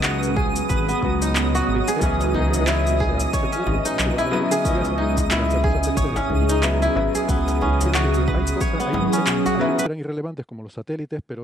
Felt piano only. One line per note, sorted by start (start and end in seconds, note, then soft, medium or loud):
0.00 0.99 C#3 medium
0.00 0.99 F#3 medium
0.00 1.00 B3 medium
0.00 1.01 C#4 medium
1.00 1.97 C#3 medium
1.00 1.98 F#3 medium
1.00 1.98 B3 medium
1.00 1.99 F#4 medium
1.99 4.28 C#3 medium
1.99 4.30 E3 medium
1.99 4.28 F#3 medium
1.99 4.29 B3 medium
4.31 4.61 C#3 medium
4.31 4.61 F#3 medium
4.31 4.62 B3 medium
4.31 4.62 E4 loud
4.63 6.58 C#3 medium
4.63 6.59 F#3 medium
4.63 6.60 B3 medium
4.67 6.61 D#5 medium
6.61 6.92 C#3 medium
6.61 6.92 F#3 medium
6.61 6.93 B3 medium
6.61 6.93 E4 medium
6.95 7.25 C#3 medium
6.95 7.25 F#3 medium
6.95 7.26 B3 medium
6.95 7.26 E4 medium
7.27 9.55 C#3 medium
7.27 9.56 F#3 medium
7.27 9.57 B3 medium
7.31 9.57 E4 medium
9.59 9.87 C#3 medium
9.59 9.87 F#3 medium
9.59 9.87 B3 medium
9.59 9.87 E4 loud